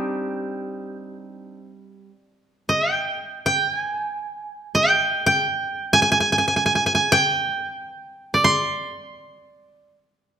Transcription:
0, 0, Header, 1, 2, 480
1, 0, Start_track
1, 0, Tempo, 500000
1, 9983, End_track
2, 0, Start_track
2, 0, Title_t, "Koto"
2, 0, Program_c, 0, 107
2, 0, Note_on_c, 0, 55, 36
2, 0, Note_on_c, 0, 60, 41
2, 0, Note_on_c, 0, 62, 49
2, 0, Note_on_c, 0, 63, 45
2, 0, Note_on_c, 0, 67, 68
2, 1210, Note_off_c, 0, 67, 0
2, 1473, Note_off_c, 0, 63, 0
2, 1507, Note_off_c, 0, 62, 0
2, 1621, Note_off_c, 0, 60, 0
2, 1998, Note_off_c, 0, 55, 0
2, 2582, Note_on_c, 0, 75, 61
2, 2812, Note_off_c, 0, 75, 0
2, 2812, Note_on_c, 0, 79, 61
2, 3321, Note_off_c, 0, 79, 0
2, 3321, Note_on_c, 0, 79, 71
2, 3609, Note_off_c, 0, 79, 0
2, 3609, Note_on_c, 0, 80, 71
2, 4558, Note_on_c, 0, 79, 69
2, 4616, Note_off_c, 0, 80, 0
2, 5050, Note_off_c, 0, 79, 0
2, 5054, Note_on_c, 0, 79, 72
2, 5694, Note_on_c, 0, 80, 83
2, 5752, Note_off_c, 0, 79, 0
2, 5775, Note_off_c, 0, 80, 0
2, 5779, Note_on_c, 0, 80, 57
2, 5868, Note_off_c, 0, 80, 0
2, 5872, Note_on_c, 0, 80, 64
2, 5952, Note_off_c, 0, 80, 0
2, 5955, Note_on_c, 0, 80, 50
2, 6066, Note_off_c, 0, 80, 0
2, 6070, Note_on_c, 0, 80, 53
2, 6122, Note_off_c, 0, 80, 0
2, 6126, Note_on_c, 0, 80, 50
2, 6214, Note_off_c, 0, 80, 0
2, 6218, Note_on_c, 0, 80, 51
2, 6296, Note_off_c, 0, 80, 0
2, 6300, Note_on_c, 0, 80, 46
2, 6387, Note_off_c, 0, 80, 0
2, 6391, Note_on_c, 0, 80, 58
2, 6479, Note_off_c, 0, 80, 0
2, 6483, Note_on_c, 0, 80, 45
2, 6583, Note_off_c, 0, 80, 0
2, 6587, Note_on_c, 0, 80, 59
2, 6666, Note_off_c, 0, 80, 0
2, 6670, Note_on_c, 0, 80, 51
2, 6835, Note_on_c, 0, 79, 85
2, 6892, Note_off_c, 0, 80, 0
2, 8006, Note_on_c, 0, 74, 52
2, 8106, Note_on_c, 0, 84, 80
2, 8127, Note_off_c, 0, 79, 0
2, 9542, Note_off_c, 0, 74, 0
2, 9983, Note_off_c, 0, 84, 0
2, 9983, End_track
0, 0, End_of_file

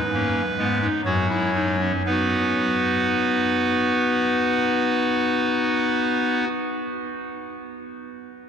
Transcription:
0, 0, Header, 1, 2, 480
1, 0, Start_track
1, 0, Key_signature, 5, "major"
1, 0, Tempo, 914634
1, 551, Tempo, 1011804
1, 1031, Time_signature, 3, 2, 24, 8
1, 1031, Tempo, 1063830
1, 3931, End_track
2, 0, Start_track
2, 0, Title_t, "Pipe organ"
2, 0, Program_c, 0, 19
2, 0, Note_on_c, 0, 71, 82
2, 69, Note_on_c, 0, 61, 84
2, 70, Note_on_c, 0, 58, 86
2, 216, Note_off_c, 0, 58, 0
2, 216, Note_off_c, 0, 61, 0
2, 307, Note_on_c, 0, 56, 85
2, 307, Note_on_c, 0, 59, 82
2, 309, Note_on_c, 0, 44, 90
2, 411, Note_off_c, 0, 59, 0
2, 428, Note_on_c, 0, 63, 79
2, 454, Note_off_c, 0, 71, 0
2, 459, Note_off_c, 0, 56, 0
2, 461, Note_off_c, 0, 44, 0
2, 535, Note_off_c, 0, 63, 0
2, 551, Note_on_c, 0, 54, 89
2, 551, Note_on_c, 0, 73, 83
2, 553, Note_on_c, 0, 42, 82
2, 554, Note_on_c, 0, 66, 90
2, 652, Note_off_c, 0, 66, 0
2, 667, Note_on_c, 0, 64, 72
2, 769, Note_off_c, 0, 64, 0
2, 786, Note_on_c, 0, 63, 82
2, 890, Note_off_c, 0, 63, 0
2, 906, Note_on_c, 0, 61, 81
2, 964, Note_off_c, 0, 54, 0
2, 964, Note_off_c, 0, 73, 0
2, 965, Note_off_c, 0, 42, 0
2, 1013, Note_off_c, 0, 61, 0
2, 1031, Note_on_c, 0, 59, 81
2, 1032, Note_on_c, 0, 63, 84
2, 1032, Note_on_c, 0, 71, 81
2, 1047, Note_on_c, 0, 66, 72
2, 3010, Note_off_c, 0, 59, 0
2, 3011, Note_off_c, 0, 63, 0
2, 3011, Note_off_c, 0, 71, 0
2, 3027, Note_off_c, 0, 66, 0
2, 3931, End_track
0, 0, End_of_file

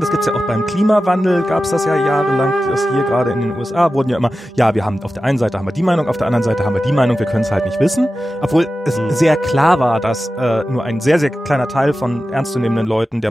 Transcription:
0, 0, Header, 1, 3, 480
1, 0, Start_track
1, 0, Key_signature, 1, "major"
1, 0, Tempo, 500000
1, 12334, End_track
2, 0, Start_track
2, 0, Title_t, "Shakuhachi"
2, 0, Program_c, 0, 77
2, 0, Note_on_c, 0, 68, 103
2, 1157, Note_off_c, 0, 68, 0
2, 1212, Note_on_c, 0, 67, 105
2, 4010, Note_off_c, 0, 67, 0
2, 5613, Note_on_c, 0, 71, 73
2, 6700, Note_on_c, 0, 74, 75
2, 6715, Note_off_c, 0, 71, 0
2, 7807, Note_off_c, 0, 74, 0
2, 7813, Note_on_c, 0, 71, 78
2, 10079, Note_on_c, 0, 67, 61
2, 10094, Note_off_c, 0, 71, 0
2, 10525, Note_off_c, 0, 67, 0
2, 10839, Note_on_c, 0, 68, 62
2, 11418, Note_on_c, 0, 66, 65
2, 11432, Note_off_c, 0, 68, 0
2, 11543, Note_off_c, 0, 66, 0
2, 11543, Note_on_c, 0, 67, 65
2, 12334, Note_off_c, 0, 67, 0
2, 12334, End_track
3, 0, Start_track
3, 0, Title_t, "Duduk"
3, 0, Program_c, 1, 69
3, 0, Note_on_c, 1, 55, 47
3, 4176, Note_off_c, 1, 55, 0
3, 4340, Note_on_c, 1, 55, 41
3, 12334, Note_off_c, 1, 55, 0
3, 12334, End_track
0, 0, End_of_file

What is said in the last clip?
Das gibt's ja auch beim Klimawandel. Gab's das ja jahrelang. Das hier gerade in den USA wurden ja immer, ja, wir haben auf der einen Seite haben wir die Meinung, auf der anderen Seite haben wir die Meinung. Wir können es halt nicht wissen, obwohl es mhm. sehr klar war, dass äh, nur ein sehr sehr kleiner Teil von ernstzunehmenden Leuten der